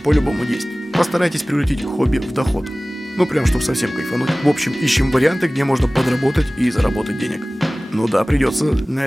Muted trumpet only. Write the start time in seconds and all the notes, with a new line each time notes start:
Already playing: F#4
0.16 A#4
2.64 B4
3.33 C#5
3.48 D#5
3.66 C5
3.75 C#5
4.32 B4
5.15 G#4
5.41 F#4
5.98 G#4
6.39 G#4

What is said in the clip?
по-любому есть. Постарайтесь превратить хобби в доход. Ну, прям, чтобы совсем кайфануть. В общем, ищем варианты, где можно подработать и заработать денег. Ну да, придется на